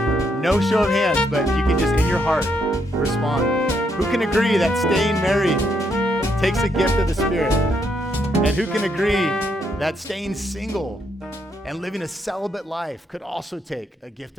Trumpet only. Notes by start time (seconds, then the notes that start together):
Already playing: G4
0.47 A4
0.53 A#4
0.84 C5
1.15 A#4
1.35 G#4
1.47 G4
1.81 G#4
2.01 A#4
2.44 A#4
3.08 G#4
3.29 A#4
3.40 C5
3.71 A#4
3.91 G4
4.03 F4
4.22 G#4
4.35 A#4
4.66 B4
4.97 A4
5.30 G4
5.61 G4
5.91 A#4
6.21 F#4 G4
6.45 G#4
6.57 A#4
6.76 A#4
7.20 G4
7.40 A4
7.72 A#4
7.85 B4
8.70 F4
9.01 G4
9.13 G4
9.64 F4
11.22 D#4
11.52 G4
11.96 A#4
12.15 B4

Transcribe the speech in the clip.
no show of hands, but you can just in your heart respond. Who can agree that staying married takes a gift of the Spirit? And who can agree that staying single and living a celibate life could also take a gift